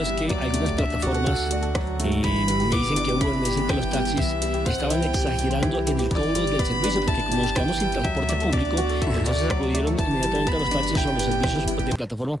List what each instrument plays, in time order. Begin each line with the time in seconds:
Already playing: analog synth bass G1, ambient pad E3 B3 G4, grand piano E3 G3 B3 D4 E4 G4, violin E5
0.06 grand piano G3, synth arpeggio sound E4, closed hi-hat
0.18 synth arpeggio sound G4, closed hi-hat
0.29 analog synth bass D2, ambient pad D3 A3 F#4, grand piano F#3, violin D5, synth arpeggio sound D5, kick, closed hi-hat
0.42 closed hi-hat
0.54 grand piano A3, closed hi-hat
0.66 closed hi-hat
0.78 grand piano D4, violin E5, kick, closed hi-hat
0.90 closed hi-hat
1.02 grand piano F#4, synth arpeggio sound D5, violin F#5, closed hi-hat
1.15 synth arpeggio sound A4, closed hi-hat
1.26 synth arpeggio sound F#4, grand piano A4, kick, closed hi-hat
1.39 closed hi-hat
1.50 synth arpeggio sound F#4, grand piano D5, closed hi-hat
1.62 synth arpeggio sound A4, closed hi-hat
1.75 grand piano F#3, synth arpeggio sound D5, kick, cross-stick, closed hi-hat
1.87 closed hi-hat
2.00 grand piano A3, closed hi-hat
2.12 closed hi-hat
2.23 analog synth bass G1, ambient pad E3 B3 G4, grand piano E3, violin B5, kick, closed hi-hat
2.36 closed hi-hat
2.48 grand piano G3, synth arpeggio sound B4, closed hi-hat
2.60 synth arpeggio sound G4, closed hi-hat
2.72 grand piano B3, synth arpeggio sound E4, violin D6, kick, closed hi-hat
2.84 closed hi-hat
2.96 grand piano D4, synth arpeggio sound E4, closed hi-hat
3.08 synth arpeggio sound G4, closed hi-hat
3.21 grand piano E4, synth arpeggio sound B4, violin B5, kick, closed hi-hat
3.33 closed hi-hat
3.45 grand piano G4, closed hi-hat
3.57 closed hi-hat
3.69 grand piano E3, violin G5, kick, cross-stick, closed hi-hat
3.82 closed hi-hat
3.93 grand piano G3, synth arpeggio sound B4, closed hi-hat
4.05 synth arpeggio sound G4, closed hi-hat
4.17 analog synth bass C2, ambient pad E3 C4, grand piano E3, synth arpeggio sound E4, violin E5, kick, closed hi-hat
4.30 closed hi-hat
4.42 grand piano G3, synth arpeggio sound E4, closed hi-hat
4.54 synth arpeggio sound G4, closed hi-hat
4.65 grand piano C4, synth arpeggio sound C5, violin F#5, kick, closed hi-hat
4.78 closed hi-hat
4.90 grand piano E4, violin G5, closed hi-hat
5.02 closed hi-hat
5.14 grand piano G4, kick, closed hi-hat
5.27 closed hi-hat
5.39 grand piano G4, closed hi-hat
5.50 synth arpeggio sound C5, closed hi-hat
5.62 grand piano E3, synth arpeggio sound G4, kick, cross-stick, closed hi-hat
5.74 synth arpeggio sound G4, closed hi-hat
5.87 grand piano E3, synth arpeggio sound G4, closed hi-hat
5.99 synth arpeggio sound G4, closed hi-hat
6.11 analog synth bass G1, grand piano E3, ambient pad E3 B3, synth arpeggio sound B4, violin D5, kick, closed hi-hat
6.23 closed hi-hat
6.35 grand piano G3, closed hi-hat
6.47 closed hi-hat
6.59 grand piano B3, violin B5, kick, closed hi-hat
6.72 closed hi-hat
6.84 grand piano D4, synth arpeggio sound B4, closed hi-hat
6.96 synth arpeggio sound G4, closed hi-hat
7.07 synth arpeggio sound E4, grand piano E4, violin A5, kick, closed hi-hat
7.19 closed hi-hat
7.32 synth arpeggio sound E4, grand piano G4, closed hi-hat
7.43 synth arpeggio sound G4, closed hi-hat
7.56 grand piano E3, synth arpeggio sound B4, violin G5, kick, cross-stick, closed hi-hat
7.68 closed hi-hat
7.80 grand piano G3, closed hi-hat
7.92 closed hi-hat
8.04 analog synth bass D2, ambient pad D3 A3 F#4, grand piano F#3, violin E5, kick, closed hi-hat
8.17 closed hi-hat
8.29 grand piano A3, synth arpeggio sound D5, closed hi-hat
8.40 synth arpeggio sound A4, closed hi-hat
8.53 grand piano D4, synth arpeggio sound F#4, violin D5, kick, closed hi-hat
8.65 closed hi-hat
8.77 grand piano F#4, synth arpeggio sound F#4, closed hi-hat
8.89 synth arpeggio sound A4, closed hi-hat
9.02 grand piano A4, synth arpeggio sound D5, violin E5, kick, closed hi-hat
9.14 closed hi-hat
9.25 violin D5, grand piano D5, closed hi-hat
9.39 closed hi-hat
9.50 grand piano F#3, kick, cross-stick, closed hi-hat
9.63 closed hi-hat
9.74 grand piano A3, synth arpeggio sound D5, closed hi-hat
9.87 synth arpeggio sound A4, closed hi-hat
9.98 analog synth bass G1, ambient pad E3 B3 G4, grand piano E3, synth arpeggio sound E4, violin A5, kick, closed hi-hat
10.11 closed hi-hat
10.23 grand piano G3, synth arpeggio sound E4, closed hi-hat
10.35 synth arpeggio sound G4, closed hi-hat
10.47 grand piano B3, synth arpeggio sound B4, violin B5, kick, closed hi-hat
10.59 closed hi-hat
10.71 grand piano D4, closed hi-hat
10.83 closed hi-hat
10.95 grand piano E4, violin G5, kick, closed hi-hat
11.07 closed hi-hat
11.19 grand piano G4, synth arpeggio sound B4, closed hi-hat
11.31 synth arpeggio sound G4, closed hi-hat
11.43 grand piano E3, synth arpeggio sound E4, kick, cross-stick, closed hi-hat
11.56 closed hi-hat
11.67 grand piano G3, synth arpeggio sound E4, violin G5, closed hi-hat
11.79 synth arpeggio sound G4, closed hi-hat
11.91 analog synth bass C2, ambient pad E3 C4, grand piano E3, synth arpeggio sound C5, kick, closed hi-hat